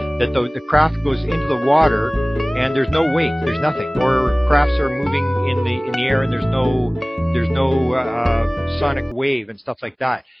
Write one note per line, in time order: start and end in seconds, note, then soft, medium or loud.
0.00 0.35 D2 medium
0.00 0.20 D4 soft
0.00 0.21 F#4 soft
0.00 0.20 C#5 soft
0.00 1.25 D5 medium
0.20 1.06 D4 medium
0.20 1.06 F#4 medium
0.20 1.28 A4 medium
0.73 1.43 A1 medium
1.06 1.27 D4 soft
1.06 1.28 F#4 soft
1.06 1.27 C#5 medium
1.28 1.60 D4 medium
1.28 1.60 F#4 medium
1.28 1.60 A4 medium
1.28 1.60 C#5 medium
1.32 1.82 C#5 medium
1.62 1.83 D4 soft
1.62 1.82 F#4 medium
1.62 1.82 C#5 medium
1.81 2.02 A1 medium
1.81 2.14 E4 medium
1.81 2.14 G#4 medium
1.81 2.14 A4 medium
1.81 2.37 C#5 medium
1.81 2.14 C#5 medium
2.13 2.62 A1 medium
2.13 2.35 G#4 medium
2.13 2.35 C#5 medium
2.17 2.34 E4 soft
2.35 2.67 E4 medium
2.35 2.66 G#4 medium
2.35 2.66 A4 medium
2.35 2.65 C#5 medium
2.40 2.92 E5 medium
2.66 3.22 E4 soft
2.66 3.20 G#4 soft
2.66 3.20 C#5 soft
2.87 3.58 E2 medium
2.93 3.46 F#5 loud
3.21 3.40 E4 soft
3.21 3.41 G#4 soft
3.21 3.41 C#5 soft
3.41 3.74 E4 medium
3.41 3.74 G#4 medium
3.41 3.74 A4 medium
3.41 3.74 C#5 medium
3.47 4.00 E5 loud
3.75 3.96 E4 soft
3.75 3.96 G#4 soft
3.75 3.96 C#5 medium
3.95 4.16 B1 loud
3.95 4.28 D4 medium
3.95 4.27 F#4 medium
3.95 4.28 A4 medium
3.95 4.26 B4 medium
4.01 4.53 D5 medium
4.27 4.76 B1 medium
4.27 4.49 D4 soft
4.27 4.49 F#4 medium
4.27 4.49 B4 soft
4.50 4.81 D4 medium
4.50 4.80 F#4 medium
4.50 4.82 A4 medium
4.50 4.79 B4 medium
4.50 5.06 C#5 medium
4.81 5.36 D4 soft
4.81 5.35 F#4 soft
4.81 5.34 B4 soft
5.03 5.73 F#2 medium
5.03 5.69 B4 medium
5.35 5.56 D4 soft
5.35 5.55 F#4 soft
5.35 5.56 B4 soft
5.56 5.89 D4 medium
5.56 5.88 F#4 medium
5.56 5.89 A4 medium
5.56 5.87 B4 medium
5.69 5.93 A4 medium
5.88 6.09 D4 soft
5.88 6.09 F#4 medium
5.88 6.10 B4 medium
5.94 6.13 F#5 loud
6.09 6.31 A1 loud
6.09 6.42 C#4 medium
6.09 6.42 E4 medium
6.09 6.42 G#4 medium
6.09 6.41 A4 medium
6.15 6.63 E5 medium
6.42 6.91 A1 medium
6.42 6.63 C#4 soft
6.42 6.63 E4 soft
6.42 6.64 A4 medium
6.64 6.96 C#4 medium
6.64 6.95 E4 medium
6.64 6.96 G#4 medium
6.64 6.94 A4 medium
6.95 7.51 C#4 soft
6.95 7.51 E4 soft
6.95 7.49 A4 medium
7.02 8.26 C#5 medium
7.18 7.88 E2 medium
7.50 7.70 C#4 soft
7.50 7.71 E4 soft
7.50 7.71 A4 medium
7.71 8.04 C#4 medium
7.71 8.04 E4 medium
7.71 8.04 G#4 medium
7.71 8.03 A4 medium
8.04 8.25 C#4 soft
8.04 8.24 E4 medium
8.04 8.25 A4 medium
8.25 8.46 E1 medium
8.25 8.58 D4 medium
8.25 8.57 E4 medium
8.25 8.57 G#4 medium
8.25 8.56 B4 medium
8.25 8.37 C#5 medium
8.37 9.12 D5 medium
8.57 9.06 E1 medium
8.57 8.80 D4 soft
8.57 8.79 E4 medium
8.57 8.79 B4 medium
8.80 9.12 D4 medium
8.80 9.12 E4 medium
8.80 9.12 G#4 medium
8.80 9.12 B4 medium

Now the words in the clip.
that the, the craft goes into the water and there's no wake, there's nothing, or crafts are moving in the in the air and there's no there's no uh, sonic wave and stuff like that.